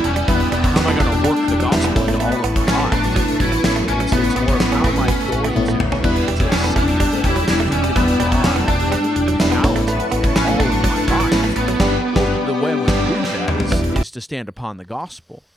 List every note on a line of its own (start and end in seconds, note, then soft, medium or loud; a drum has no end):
0.00 0.28 G3 medium
0.00 0.28 B3 medium
0.00 0.28 D4 medium
0.00 0.29 E4 medium
0.00 1.92 D5 medium
0.00 1.92 G5 medium
0.00 1.92 E6 medium
0.04 0.21 E1 loud
0.04 0.28 C#4 loud
0.04 muted clean electric guitar stroke soft
0.04 closed hi-hat medium
0.16 0.23 G3 medium
0.16 closed hi-hat medium
0.28 0.45 E1 loud
0.28 0.35 E3 medium
0.28 1.18 G3 medium
0.28 0.47 B3 loud
0.28 1.18 B3 medium
0.28 0.51 B3 loud
0.28 1.18 D4 medium
0.28 1.19 E4 medium
0.28 0.47 B4 loud
0.28 kick loud
0.28 closed hi-hat medium
0.40 muted clean electric guitar stroke soft
0.40 closed hi-hat medium
0.52 0.69 E1 loud
0.52 0.59 G3 medium
0.52 1.00 B3 medium
0.52 closed hi-hat medium
0.64 0.74 C#4 medium
0.64 0.74 C#5 medium
0.64 kick medium
0.64 closed hi-hat medium
0.76 0.93 E1 loud
0.76 0.86 B3 medium
0.76 0.86 B4 loud
0.76 muted clean electric guitar stroke soft
0.76 snare loud
0.76 tambourine medium
0.88 0.97 A3 medium
0.88 0.95 B3 medium
0.88 0.97 A4 loud
0.88 closed hi-hat soft
1.00 1.26 E1 loud
1.00 1.07 A3 medium
1.00 1.92 D4 medium
1.00 kick loud
1.00 closed hi-hat medium
1.12 1.21 G3 medium
1.12 1.21 G4 medium
1.12 closed hi-hat medium
1.24 1.31 G3 medium
1.24 closed hi-hat medium
1.36 1.46 A3 medium
1.36 1.46 A4 loud
1.36 closed hi-hat soft
1.48 1.65 E1 loud
1.48 1.58 G3 medium
1.48 1.58 G4 medium
1.48 muted clean electric guitar stroke soft
1.48 closed hi-hat medium
1.60 1.67 F#3 medium
1.60 closed hi-hat medium
1.71 1.89 E1 loud
1.71 1.96 G3 medium
1.71 1.95 B3 medium
1.71 1.96 D4 medium
1.71 1.95 E4 loud
1.71 snare loud
1.71 tambourine medium
1.84 1.91 B3 medium
1.84 closed hi-hat soft
1.95 2.31 A1 loud
1.95 2.86 A3 loud
1.95 2.86 B3 medium
1.95 2.86 C#4 medium
1.95 2.86 E4 loud
1.95 6.00 B4 medium
1.95 3.86 A5 medium
1.95 6.00 C#6 medium
1.95 muted clean electric guitar stroke soft
1.95 kick loud
1.95 closed hi-hat medium
2.08 2.15 A3 medium
2.08 closed hi-hat medium
2.20 2.27 A3 medium
2.20 2.39 B3 loud
2.20 2.39 B4 loud
2.20 closed hi-hat medium
2.32 muted clean electric guitar stroke soft
2.32 closed hi-hat medium
2.44 2.61 A1 loud
2.44 2.51 B3 medium
2.44 closed hi-hat medium
2.56 2.66 C#4 medium
2.56 2.66 C#5 medium
2.56 kick medium
2.56 closed hi-hat medium
2.68 2.85 A1 loud
2.68 2.78 B3 medium
2.68 2.75 C#4 medium
2.68 2.78 B4 loud
2.68 muted clean electric guitar stroke soft
2.68 snare loud
2.68 tambourine medium
2.80 2.90 A3 medium
2.80 2.87 C#4 medium
2.80 2.90 A4 medium
2.80 closed hi-hat soft
2.92 3.18 A1 loud
2.92 2.99 A3 medium
2.92 3.42 D4 loud
2.92 kick loud
2.92 closed hi-hat medium
3.04 3.14 F#3 medium
3.04 3.14 F#4 medium
3.04 closed hi-hat medium
3.16 3.23 F#3 medium
3.16 kick medium
3.16 closed hi-hat medium
3.28 3.38 A3 medium
3.28 3.38 A4 medium
3.28 closed hi-hat soft
3.40 3.57 A1 medium
3.40 3.50 F#3 medium
3.40 3.64 E4 loud
3.40 3.50 F#4 medium
3.40 muted clean electric guitar stroke soft
3.40 kick medium
3.40 closed hi-hat medium
3.52 3.59 E3 medium
3.52 closed hi-hat medium
3.64 3.81 A1 loud
3.64 4.09 A3 medium
3.64 4.09 B3 medium
3.64 4.09 C#4 medium
3.64 4.09 E4 medium
3.64 3.71 E4 loud
3.64 snare loud
3.64 tambourine medium
3.76 3.83 A3 medium
3.76 closed hi-hat soft
3.88 4.05 A1 medium
3.88 4.12 C#4 loud
3.88 6.02 B5 medium
3.88 muted clean electric guitar stroke soft
3.88 closed hi-hat medium
4.00 4.07 F#3 medium
4.00 closed hi-hat medium
4.11 4.29 A1 loud
4.11 5.02 A3 medium
4.11 4.19 A3 medium
4.11 5.02 B3 medium
4.11 4.31 B3 loud
4.11 4.35 B3 loud
4.11 5.02 C#4 medium
4.11 5.02 E4 medium
4.11 4.31 B4 loud
4.11 kick loud
4.11 closed hi-hat medium
4.24 muted clean electric guitar stroke soft
4.24 closed hi-hat medium
4.36 4.53 A1 medium
4.36 4.43 B3 medium
4.36 4.84 B3 loud
4.36 closed hi-hat medium
4.48 4.58 C#4 medium
4.48 4.58 C#5 medium
4.48 kick medium
4.48 closed hi-hat medium
4.60 4.77 A1 medium
4.60 4.70 B3 medium
4.60 4.70 B4 loud
4.60 muted clean electric guitar stroke soft
4.60 snare loud
4.60 tambourine medium
4.72 4.82 A3 medium
4.72 4.79 C#4 medium
4.72 4.82 A4 medium
4.72 closed hi-hat soft
4.84 5.10 A1 medium
4.84 4.91 A3 medium
4.84 5.50 C#4 medium
4.84 kick medium
4.84 closed hi-hat medium
4.96 5.06 F#3 medium
4.96 5.06 F#4 medium
4.96 closed hi-hat medium
5.08 5.15 B3 medium
5.08 kick medium
5.08 closed hi-hat medium
5.20 5.30 A3 medium
5.20 5.30 A4 medium
5.20 closed hi-hat soft
5.32 5.49 A1 loud
5.32 5.42 F#3 medium
5.32 5.42 F#4 loud
5.32 muted clean electric guitar stroke soft
5.32 closed hi-hat medium
5.44 5.51 A3 medium
5.44 closed hi-hat medium
5.50 5.76 B3 medium
5.55 5.73 A1 loud
5.55 6.01 A3 medium
5.55 6.01 B3 medium
5.55 6.01 C#4 medium
5.55 6.01 E4 loud
5.55 high tom medium
5.68 5.75 A3 medium
5.80 5.97 A1 loud
5.80 muted clean electric guitar stroke soft
5.80 mid tom medium
5.92 5.99 C#4 medium
5.92 floor tom medium
6.03 6.21 E1 loud
6.03 6.11 E3 medium
6.03 6.94 G3 medium
6.03 6.94 B3 medium
6.03 6.23 B3 loud
6.03 6.94 D4 medium
6.03 6.94 E4 loud
6.03 6.23 B4 loud
6.03 9.61 D5 medium
6.03 9.60 G5 medium
6.03 9.61 E6 medium
6.03 kick loud
6.03 crash medium
6.16 muted clean electric guitar stroke soft
6.16 closed hi-hat medium
6.28 6.45 E1 loud
6.28 6.35 G3 medium
6.28 closed hi-hat medium
6.40 6.50 C#4 medium
6.40 6.50 C#5 medium
6.40 kick medium
6.40 closed hi-hat medium
6.52 6.69 E1 loud
6.52 6.62 B3 medium
6.52 6.76 C#4 medium
6.52 6.62 B4 loud
6.52 muted clean electric guitar stroke soft
6.52 snare loud
6.52 tambourine medium
6.64 6.74 A3 medium
6.64 6.71 B3 medium
6.64 6.74 A4 loud
6.64 closed hi-hat soft
6.76 7.02 E1 medium
6.76 6.83 A3 medium
6.76 7.13 D4 loud
6.76 kick medium
6.76 closed hi-hat medium
6.88 6.98 G3 medium
6.88 6.98 G4 medium
6.88 closed hi-hat medium
7.00 7.07 G3 medium
7.00 kick medium
7.00 closed hi-hat medium
7.12 7.22 A3 medium
7.12 7.26 C#4 loud
7.12 7.22 A4 medium
7.12 closed hi-hat soft
7.24 7.41 E1 loud
7.24 7.34 G3 medium
7.24 7.47 E4 loud
7.24 7.34 G4 loud
7.24 muted clean electric guitar stroke soft
7.24 kick medium
7.24 closed hi-hat medium
7.36 7.43 F#3 medium
7.36 closed hi-hat medium
7.47 7.65 E1 medium
7.47 7.93 G3 medium
7.47 7.93 B3 medium
7.47 7.93 D4 medium
7.47 7.55 E4 loud
7.47 7.93 E4 medium
7.47 snare loud
7.47 tambourine medium
7.60 7.67 A3 medium
7.60 closed hi-hat soft
7.72 7.89 E1 loud
7.72 7.96 C#4 loud
7.72 muted clean electric guitar stroke soft
7.72 closed hi-hat medium
7.84 7.91 G3 medium
7.84 closed hi-hat medium
7.95 8.13 E1 loud
7.95 8.03 E3 medium
7.95 8.86 G3 medium
7.95 8.86 B3 medium
7.95 8.18 B3 loud
7.95 8.15 B3 loud
7.95 8.86 D4 medium
7.95 8.86 E4 medium
7.95 8.15 B4 loud
7.95 kick loud
7.95 closed hi-hat medium
8.08 muted clean electric guitar stroke soft
8.08 closed hi-hat medium
8.20 8.37 E1 loud
8.20 8.27 G3 medium
8.20 8.43 B3 medium
8.20 closed hi-hat medium
8.32 8.42 C#4 medium
8.32 8.42 C#5 medium
8.32 kick medium
8.32 closed hi-hat medium
8.44 8.61 E1 loud
8.44 8.54 B3 medium
8.44 8.50 C#4 loud
8.44 8.54 B4 loud
8.44 muted clean electric guitar stroke soft
8.44 snare loud
8.44 tambourine medium
8.56 8.66 A3 medium
8.56 8.63 B3 medium
8.56 8.66 A4 medium
8.56 closed hi-hat soft
8.68 8.94 E1 loud
8.68 8.75 A3 medium
8.68 9.60 D4 medium
8.68 kick medium
8.68 closed hi-hat medium
8.80 8.90 G3 medium
8.80 8.90 G4 medium
8.80 closed hi-hat medium
8.92 8.99 G3 medium
8.92 closed hi-hat medium
9.04 9.14 A3 medium
9.04 9.14 A4 medium
9.04 closed hi-hat soft
9.16 9.33 E1 loud
9.16 9.26 G3 medium
9.16 9.26 G4 medium
9.16 muted clean electric guitar stroke soft
9.16 closed hi-hat medium
9.28 9.35 F#3 medium
9.28 closed hi-hat medium
9.39 9.57 E1 loud
9.39 9.64 G3 medium
9.39 9.63 B3 medium
9.39 9.64 D4 medium
9.39 9.63 E4 loud
9.39 snare loud
9.39 tambourine medium
9.52 9.59 B3 medium
9.52 closed hi-hat soft
9.63 9.99 A1 loud
9.63 10.54 A3 loud
9.63 10.54 B3 medium
9.63 10.54 C#4 medium
9.63 10.54 E4 loud
9.63 13.68 B4 medium
9.63 11.78 A5 medium
9.63 11.78 C#6 medium
9.63 muted clean electric guitar stroke soft
9.63 kick loud
9.63 closed hi-hat medium
9.76 9.83 A3 medium
9.76 closed hi-hat medium
9.88 9.95 A3 medium
9.88 10.07 B3 loud
9.88 10.07 B4 loud
9.88 closed hi-hat medium
10.00 muted clean electric guitar stroke soft
10.00 closed hi-hat medium
10.12 10.29 A1 loud
10.12 10.19 B3 medium
10.12 closed hi-hat medium
10.24 10.34 C#4 medium
10.24 10.34 C#5 medium
10.24 kick medium
10.24 closed hi-hat medium
10.36 10.53 A1 medium
10.36 10.46 B3 medium
10.36 10.59 C#4 medium
10.36 10.46 B4 loud
10.36 muted clean electric guitar stroke soft
10.36 snare loud
10.36 tambourine medium
10.48 10.58 A3 medium
10.48 10.55 C#4 medium
10.48 10.58 A4 medium
10.48 closed hi-hat medium
10.60 10.86 A1 loud
10.60 10.67 A3 medium
10.60 11.10 D4 loud
10.60 kick medium
10.60 closed hi-hat medium
10.72 10.82 F#3 medium
10.72 10.82 F#4 medium
10.72 closed hi-hat medium
10.84 10.91 F#3 medium
10.84 kick medium
10.84 closed hi-hat medium
10.96 11.06 A3 medium
10.96 11.06 A4 medium
10.96 closed hi-hat soft
11.08 11.25 A1 loud
11.08 11.18 F#3 medium
11.08 11.33 E4 loud
11.08 11.18 F#4 loud
11.08 muted clean electric guitar stroke soft
11.08 kick medium
11.08 closed hi-hat medium
11.20 11.27 E3 medium
11.20 closed hi-hat medium
11.31 11.49 A1 medium
11.31 11.77 A3 medium
11.31 11.77 B3 medium
11.31 11.77 C#4 medium
11.31 11.39 C#4 medium
11.31 11.77 E4 medium
11.31 snare loud
11.31 tambourine medium
11.44 11.51 A3 medium
11.44 closed hi-hat soft
11.56 11.73 A1 loud
11.56 13.20 B3 medium
11.56 muted clean electric guitar stroke soft
11.56 closed hi-hat medium
11.68 11.75 F#3 medium
11.68 closed hi-hat medium
11.79 11.96 G1 loud
11.79 11.96 G3 loud
11.79 11.96 B3 medium
11.79 11.96 B3 loud
11.79 11.96 D4 loud
11.79 11.97 G4 loud
11.79 11.96 B4 loud
11.79 13.70 G5 medium
11.79 13.70 D6 medium
11.79 kick loud
11.79 snare loud
11.79 crash medium
12.15 12.32 G1 loud
12.15 12.32 G3 loud
12.15 12.32 B3 loud
12.15 12.32 D4 loud
12.15 12.33 G4 loud
12.15 12.32 B4 loud
12.15 kick loud
12.15 snare loud
12.87 13.04 G1 loud
12.87 13.04 G3 loud
12.87 13.04 B3 loud
12.87 13.04 D4 loud
12.87 13.04 G4 loud
12.87 13.05 G4 medium
12.87 kick loud
12.87 snare loud
12.87 crash medium
13.24 snare medium
13.48 mid tom medium
13.60 floor tom medium
13.71 13.89 E1 loud
13.71 13.79 E3 medium
13.71 14.03 G3 medium
13.71 14.03 B3 medium
13.71 14.03 D4 medium
13.71 14.03 E4 medium
13.71 14.03 G4 medium
13.71 14.03 E5 medium
13.71 14.03 D6 medium
13.71 kick loud
13.71 closed hi-hat medium
13.84 muted clean electric guitar stroke soft
13.84 closed hi-hat medium
13.96 14.03 E1 medium
13.96 14.03 G3 medium
13.96 kick medium
13.96 closed hi-hat medium